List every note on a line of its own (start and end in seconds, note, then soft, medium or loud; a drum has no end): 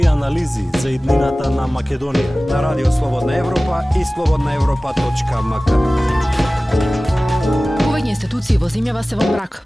0.03 0.70 A#1 medium
0.03 0.74 G#5 medium
0.03 kick loud
0.03 closed hi-hat medium
0.38 closed hi-hat soft
0.38 shaker soft
0.73 1.26 C2 medium
0.73 snare loud
0.73 closed hi-hat medium
1.07 1.59 C4 medium
1.07 1.59 C#4 medium
1.07 1.60 F4 medium
1.07 1.60 G#4 medium
1.07 kick medium
1.07 shaker soft
1.29 muted upright bass stroke soft
1.43 1.96 C#2 medium
1.43 closed hi-hat medium
1.65 snare soft
1.78 shaker soft
1.99 muted upright bass stroke soft
2.14 2.48 A#1 medium
2.14 2.34 C4 soft
2.14 2.33 G#4 medium
2.14 snare loud
2.14 closed hi-hat medium
2.35 2.49 C#4 medium
2.35 2.49 A#4 medium
2.49 2.83 C2 medium
2.49 2.69 F4 medium
2.49 2.68 C#5 medium
2.49 shaker soft
2.70 3.04 D#4 medium
2.70 3.03 C5 medium
2.85 3.52 A#1 loud
2.85 3.43 F5 medium
2.85 kick loud
2.85 closed hi-hat medium
3.19 3.63 C4 medium
3.19 3.63 C#4 medium
3.19 3.64 F4 medium
3.19 3.64 G#4 medium
3.19 shaker soft
3.42 3.93 F#5 medium
3.56 4.08 C#2 medium
3.56 snare loud
3.56 closed hi-hat medium
3.91 4.29 G#5 medium
3.91 kick medium
3.91 shaker soft
4.11 muted upright bass stroke soft
4.26 4.78 C2 medium
4.26 4.85 A#5 loud
4.26 kick medium
4.26 closed hi-hat medium
4.47 snare soft
4.60 kick medium
4.60 closed hi-hat soft
4.60 shaker soft
4.81 5.34 G#5 medium
4.81 muted upright bass stroke soft
4.96 5.63 B1 medium
4.96 snare loud
4.96 closed hi-hat medium
5.32 5.67 C#6 loud
5.32 shaker soft
5.66 6.34 C2 medium
5.66 6.18 A#3 medium
5.66 6.18 C4 medium
5.66 6.19 D#4 medium
5.66 6.19 F#4 medium
5.66 6.25 C6 loud
5.66 kick loud
5.66 closed hi-hat loud
6.03 shaker soft
6.24 6.70 G#5 loud
6.38 7.05 A#1 medium
6.38 snare medium
6.38 closed hi-hat medium
6.69 6.98 A3 medium
6.69 6.99 C#4 medium
6.69 6.76 F5 medium
6.73 6.99 D#4 medium
6.73 7.00 G#4 medium
6.73 7.11 F#5 medium
6.73 kick medium
6.73 shaker soft
7.08 7.61 B1 medium
7.08 7.45 F#3 medium
7.08 7.48 A5 medium
7.08 kick medium
7.08 closed hi-hat medium
7.30 snare soft
7.42 8.14 D#3 medium
7.42 7.86 A3 medium
7.42 7.87 C#4 medium
7.42 7.87 D#4 medium
7.42 7.88 G#4 medium
7.42 closed hi-hat soft
7.42 shaker soft
7.46 8.15 G#5 medium
7.64 muted upright bass stroke soft
7.79 8.46 A1 medium
7.79 snare loud
7.79 closed hi-hat medium
8.14 shaker soft
8.49 9.17 A#1 loud
8.49 kick loud
8.49 closed hi-hat medium
8.85 shaker medium
9.19 9.39 F2 medium
9.19 9.39 C4 medium
9.19 9.39 C#4 medium
9.19 9.39 F4 medium
9.19 9.28 F#4 medium
9.19 snare loud
9.19 closed hi-hat medium
9.28 9.39 G#4 medium